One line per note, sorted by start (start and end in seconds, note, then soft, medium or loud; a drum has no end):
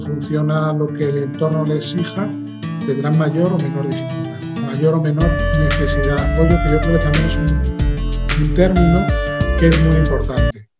0.00 2.59 A3 medium
0.04 2.60 A#2 medium
0.04 0.21 D3 medium
0.04 2.60 D4 medium
0.23 0.54 A3 medium
0.56 0.86 D3 medium
0.88 1.00 D3 medium
1.02 1.33 D3 medium
1.34 1.50 D4 medium
1.52 1.65 D3 medium
1.66 1.82 F4 medium
1.84 1.97 D3 medium
1.98 2.14 A3 medium
2.16 2.30 D3 medium
2.63 5.18 C3 medium
2.63 2.79 E3 medium
2.63 5.18 A#3 medium
2.63 5.18 E4 medium
2.81 3.11 A#3 medium
3.13 3.44 E3 medium
3.45 3.58 E3 medium
3.59 3.90 E3 medium
3.92 4.08 E4 medium
4.10 4.23 E3 medium
4.24 4.40 G4 medium
4.42 4.55 E3 medium
4.56 4.73 A#3 medium
4.74 4.88 E3 medium
5.20 6.11 F1 loud
5.20 5.37 D3 loud
5.20 10.33 F3 medium
5.20 10.33 D4 medium
5.20 10.51 A4 medium
5.20 5.81 D5 loud
5.20 kick loud
5.20 cabasa soft
5.39 5.69 A3 medium
5.39 cabasa soft
5.53 cabasa medium
5.71 6.02 D3 medium
5.71 clap medium
5.71 cabasa soft
5.86 6.19 D5 medium
5.86 cabasa soft
6.03 6.16 D3 medium
6.03 cabasa soft
6.17 6.52 C2 medium
6.17 6.49 D3 loud
6.17 6.51 E5 medium
6.17 kick loud
6.17 cabasa medium
6.36 cabasa soft
6.50 7.40 F1 loud
6.50 6.66 D4 medium
6.50 6.84 F5 loud
6.50 kick loud
6.50 cabasa soft
6.68 6.81 D3 medium
6.68 cabasa soft
6.82 6.99 F4 medium
6.82 7.17 D5 loud
6.82 cabasa medium
7.01 7.13 D3 medium
7.01 cabasa soft
7.08 cabasa soft
7.15 7.31 A3 loud
7.15 7.65 C5 medium
7.15 clap medium
7.15 cabasa soft
7.24 cabasa soft
7.33 7.46 D3 medium
7.33 cabasa soft
7.47 7.70 C2 loud
7.47 cabasa medium
7.66 cabasa soft
7.79 8.69 F1 loud
7.79 7.95 D3 loud
7.79 kick loud
7.79 cabasa soft
7.97 8.28 A3 medium
7.97 cabasa soft
8.12 cabasa medium
8.29 8.60 D3 medium
8.29 clap medium
8.29 cabasa soft
8.44 cabasa soft
8.62 8.74 D3 medium
8.62 cabasa soft
8.76 8.99 C2 medium
8.76 9.07 D3 loud
8.76 9.11 F5 loud
8.76 kick medium
8.95 cabasa soft
9.08 9.24 D4 loud
9.08 9.60 D5 loud
9.08 kick loud
9.08 cabasa soft
9.26 9.39 D3 medium
9.26 cabasa soft
9.40 10.06 C2 medium
9.40 9.57 F4 medium
9.40 kick loud
9.40 cabasa medium
9.58 9.71 D3 medium
9.58 9.72 C5 loud
9.58 cabasa soft
9.73 9.89 A3 loud
9.73 10.19 D5 medium
9.73 clap medium
9.73 cabasa soft
9.91 10.04 D3 medium
9.91 cabasa soft
10.04 10.28 F1 medium
10.04 cabasa medium
10.24 cabasa soft
10.37 10.51 A#1 loud
10.37 10.51 D3 loud
10.37 10.51 D5 loud
10.37 kick loud
10.37 cabasa medium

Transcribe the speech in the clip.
función a lo que el entorno le exija, tendrán mayor o menor dificultad, mayor o menor necesidad de apoyo, que yo creo que también es un, término que es muy importante